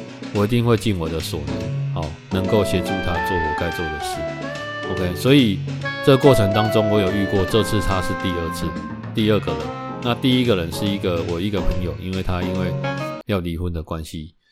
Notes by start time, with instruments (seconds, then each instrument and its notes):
Already playing: upright bass B1
0.08 snare
0.22 snare
0.35 upright bass E2, snare, hi-hat pedal, ride
0.64 kick
0.77 upright bass F#2, ride
1.05 snare
1.19 upright bass G#2, hi-hat pedal, ride
1.47 upright piano F#3 B3 E4 A4 C#5, snare, ride
1.60 upright bass C#3, ride
2.02 upright bass B2, hi-hat pedal, ride
2.31 upright piano F#3 B3 E4 A4 C#5, muted upright bass stroke, kick, ride
2.44 upright bass A2, tenor saxophone E4, soprano saxophone E5, ride
2.73 upright piano F#3 B3 E4 A4 C#5, kick
2.86 upright bass G2, tenor saxophone G4, soprano saxophone G5, hi-hat pedal, ride
3.14 tenor saxophone A4, soprano saxophone A5, kick, crash
3.28 upright bass F#2
3.43 snare
3.58 tenor saxophone G4, soprano saxophone G5, snare
3.70 upright bass E2, hi-hat pedal, ride
3.99 tenor saxophone F#4, soprano saxophone F#5, kick, ride
4.13 upright bass D2, tenor saxophone E4, soprano saxophone E5, ride
4.27 snare
4.41 tenor saxophone D4, soprano saxophone D5, snare
4.55 upright bass A1, hi-hat pedal, ride
4.82 upright piano D3 G3 D4 F#4 A4, ride
4.97 upright bass G1, ride
5.26 snare
5.39 upright bass F#1, hi-hat pedal, ride
5.67 snare
5.80 upright bass A1, tenor saxophone C#4, ride
5.85 soprano saxophone C#5
6.23 upright bass B1, upright piano F#3 B3 E4 A4 C#5, tenor saxophone E4, soprano saxophone E5, snare, hi-hat pedal, ride
6.51 tenor saxophone F#4, soprano saxophone F#5, kick, ride
6.65 upright bass D2, tenor saxophone E4, soprano saxophone E5, ride
6.93 upright piano D3 G3 C#4 F#4 A4, kick
7.06 upright bass E2, tenor saxophone D4, soprano saxophone D5, hi-hat pedal, ride
7.35 tenor saxophone D4, soprano saxophone D5, snare, ride
7.48 upright bass G#2, upright piano F3 A#3 D#4 G#4 C5, tenor saxophone C4, soprano saxophone C5, ride
7.90 upright bass F#2, hi-hat pedal, ride
8.19 muted upright bass stroke, ride
8.33 upright bass F2, mid tom
8.48 mid tom
8.62 mid tom
8.74 upright bass D#2, hi-hat pedal, high tom
8.90 floor tom
9.03 muted upright bass stroke, floor tom
9.18 upright bass C#2, kick, crash
9.47 tenor saxophone A#3, snare
9.58 upright bass C2, hi-hat pedal, ride
9.62 tenor saxophone C4
9.88 upright piano F3 A#3 D#4 G#4 C5
10.01 upright bass F1, ride
10.31 snare
10.43 upright bass F#1, hi-hat pedal, ride
10.72 upright piano F3 A#3 D#4 G#4 C#5
10.85 upright bass G#1, ride
11.16 snare
11.27 upright bass A#1, hi-hat pedal, ride
11.57 upright piano F#3 C4 F4 A#4 C#5, snare, ride
11.70 upright bass G#1, ride
11.99 muted upright bass stroke
12.13 upright bass C2, hi-hat pedal, ride
12.41 upright piano C3 F#3 F4 A#4 C#5, snare
12.55 upright bass C#2, ride
12.84 tenor saxophone C#4
12.97 upright bass D#2, tenor saxophone D#4, hi-hat pedal, ride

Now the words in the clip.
我一定会尽我的所能，好，能够协助他做我该做的事。OK，所以 这个过程当中，我有遇过，这次他是第二次，第二个人，那第一个人是一个我一个朋友，因为他因为要离婚的关系。